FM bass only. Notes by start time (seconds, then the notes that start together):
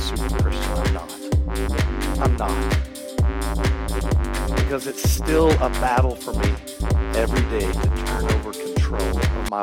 Already playing: A1
0.16 A1
0.29 A1
0.39 G1
0.75 A1
1.45 A1
1.68 C2
1.79 G1
2.15 A1
2.38 A1
3.18 A1
3.55 A1
3.88 A1
4.01 A1
4.11 G1
4.48 A1
5.17 A1
5.41 C2
5.51 G1
6.34 A1
6.80 A1
6.90 A1
7.27 A1
7.60 A1
7.73 A1
7.83 G1
8.20 A1
8.89 A1
9.13 C2
9.23 G1